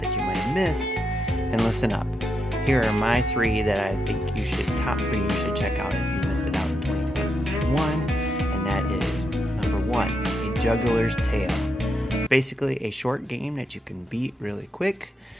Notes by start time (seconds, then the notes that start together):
Already playing: G#1 G#3 C4 F#4 A4
0.04 F#4, closed hi-hat
0.19 F#4 G#4, closed hi-hat
0.23 C4
0.35 snare, closed hi-hat
0.65 G#3 C4 F#4, kick, closed hi-hat
0.69 A4
0.81 A4
0.96 A1 F#4, closed hi-hat
1.27 F#1 G#3 C4 F#4 A4, kick, closed hi-hat
1.58 G#1 G#3 C4 F#4 A4, snare, closed hi-hat
1.90 A1, closed hi-hat
2.20 G#1 G#3 C4 F#4 A4, closed hi-hat
2.52 E4, closed hi-hat
2.67 C4 F#4, kick, closed hi-hat
2.82 G#4, snare, closed hi-hat
2.98 closed hi-hat
3.12 G#3 C4 F#4 A4, kick, closed hi-hat
3.44 G#1, kick, closed hi-hat
3.60 F#1
3.74 G#3 C4 F#4, closed hi-hat
3.78 A4
3.91 G#1
4.04 G#3 C4 F#4, closed hi-hat
4.08 A4
4.21 F#1
4.37 C2, open hi-hat
4.52 snare
4.67 C#2 C#3 E3 G#3 B3 D#4, kick, closed hi-hat
4.99 G#3, closed hi-hat
5.13 closed hi-hat
5.29 snare, closed hi-hat
5.59 C#3 E3 B3, kick, closed hi-hat
5.63 D#4
5.91 B1 C#4, closed hi-hat
6.21 C#2 C#3 E3 B3 D#4, kick, closed hi-hat
6.37 B3 D#4
6.41 E3
6.53 D#2 C#3 B3 D#4, snare, closed hi-hat
6.84 C#2 C#3 E3 B3 D#4, closed hi-hat
7.14 C#2 C#3 E3 G#3 B3 D#4, closed hi-hat
7.46 G#3, closed hi-hat
7.61 kick, closed hi-hat
7.77 snare, closed hi-hat
8.07 C#3 E3 B3 D#4, kick, closed hi-hat
8.39 B1 B3, kick, closed hi-hat
8.69 C#2 C#3 E3 B3, closed hi-hat
8.73 D#4
8.84 B3 D#4
8.88 E3
9.00 B1 C#3 E3 B3 D#4, snare, closed hi-hat
9.31 A1 C#3 E3 B3, closed hi-hat
9.35 D#4
9.62 B1 B2 A3 C#4 D#4, kick, closed hi-hat
9.93 A3, closed hi-hat
10.09 closed hi-hat
10.25 snare, closed hi-hat
10.55 B2 A3 B3 C#4, kick, closed hi-hat
10.59 D#4
10.87 A1 C#4, closed hi-hat
11.16 B1 B2 A3 C#4, kick, closed hi-hat
11.21 D#4
11.32 A3 C#4 D#4
11.48 C#2 B2 A3 C#4 D#4, snare, closed hi-hat
11.79 B1 B2 A3 C#4, closed hi-hat
11.83 D#4
12.10 B1 B2 A3 C#4 D#4, closed hi-hat